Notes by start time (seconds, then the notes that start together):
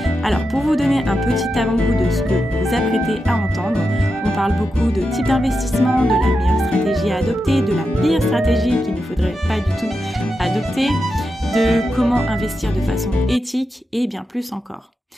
0.04 E2 E3 B3 D4 G4 E5
0.29 D2 E3 B3 D4 G4 E5
0.54 C2 E3 B3 D4 G4
0.67 D5, muted upright bass stroke
0.78 B1 E3 B3 D4 E5
0.82 G4
0.94 B3 D4 G4
1.03 A1 E3 G3 C4 E4 A4
1.16 G5
1.27 G1 E3 G3 C4 E4 A4
1.41 G5
1.52 E1 E3 G3 C4 E4 A4
1.77 G1 E3 G3 C4 E4 A4 E5
1.92 C4 E4 A4
2.01 A1 E3 G3 C4 E4 A4
2.16 D5
2.25 B1 E3 G3 C4 A4 E5
2.30 E4
2.51 C2 E3 G3 C4 E4 A4
2.65 G5
2.76 D2 E3 G3 C4 E4 A4
2.90 C4 E4 A4 G5
3.01 E2 E3 B3 D4 G4
3.14 muted upright bass stroke
3.25 F#2 E3 B3 D4 G4 E5
3.49 G2 E3 B3 D4 G4
3.63 D5
3.74 G#2 E3 B3 D4 G4 E5
3.89 B3 D4 G4
3.99 G2 E3 B3 D4 G4
4.12 G5, muted upright bass stroke
4.25 F#2 E3 B3 D4 G4
4.37 G5
4.49 E2 E3 B3 D4 G4
4.74 D2 E3 B3 D4 G4
4.88 B3 D4 G4
4.99 C2 C3 G3 A#3 E4 G4
5.12 F#5
5.22 A1 C3 G3 E4 E5
5.26 A#3 G4
5.31 D5
5.39 F#5
5.46 G1 C3 G3 A#3 E4 G4 G5
5.62 A#4
5.72 A1 C3 G3 A#3 E4 G4 D5
5.86 A#3 E4 G4 G5
5.96 B1 B2 F#3 A3 D#4 F#4 F#5
6.10 A5
6.21 C2 B2 F#3 A3 D#4 F#4 B5
6.34 G#5
6.45 D2 B2 F#3 A3 D#4 F#4 A5
6.59 G5
6.71 D#2 B2 F#3 A3 D#4 F#4 F#5
6.86 A3 D#5
6.95 E2 E3 B3 D4 G4 D5
7.09 C5
7.21 F#2 E3 B3 D4 G4 B4
7.34 A4, muted upright bass stroke
7.45 G2 E3 B3 D4 G4
7.70 D3 E3 B3 D4 G4
7.83 B3 D4 G4 G#4
7.94 B2 F#3 A3 D#4 F#4 A4
8.08 B4, muted upright bass stroke
8.18 A2 B2 F#3 A3 D#4 F#4 C#5
8.33 D#5
8.44 D2 B2 F#3 A3 D#4 F#4
8.69 D#2 B2 F#3 A3 D#4 F#4
8.84 A3 D#4 F#4
8.93 E2 E3 B3 D4 G4
9.16 D2
9.21 E3 B3 D4 G4
9.32 D5, muted upright bass stroke
9.42 E2 E3 B3 D4 G4
9.66 F#2 E5
9.70 E3 B3 D4 G4
9.80 D4 G4, muted upright bass stroke
9.84 B3
9.91 G2 E3 B3 D4 G4 G5
10.14 A2 F#5
10.19 E3 B3 D4 G4
10.29 F#5
10.40 B2 E3 B3 F#5
10.44 D4 G4
10.63 F#2 E5
10.68 E3 B3 D4 G4
10.78 B3 D4 G4 G5, muted upright bass stroke
10.88 G2 B5
10.93 E3 B3 D4 G4
11.01 B5
11.12 E2 A5
11.18 E3 B3 D4 G4
11.26 G5
11.40 D2 E3 B3 D4 G4
11.53 E5
11.64 C2 E3 B3 D4
11.68 G4
11.78 B3 D4 G4, muted upright bass stroke
11.87 B1 B4
11.91 E3 B3 D4 G4
12.01 D5
12.12 A1 E3 B3 D4 E5
12.17 G4
12.37 G1 E3 B3 D4 G4
12.62 G#1 E3 B3 D4 G4
12.76 B3 D4 G4
12.86 A1 E3 G3 C4 E4 A4
13.12 B1 E3 G3 C4 E4 A4
13.28 D5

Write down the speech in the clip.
Alors, pour vous donner un petit avant-goût de ce que vous vous apprêtez à entendre, on parle beaucoup de type d'investissement, de la meilleure stratégie à adopter, de la pire stratégie qu'il ne faudrait pas du tout adopter, de comment investir de façon éthique et bien plus encore.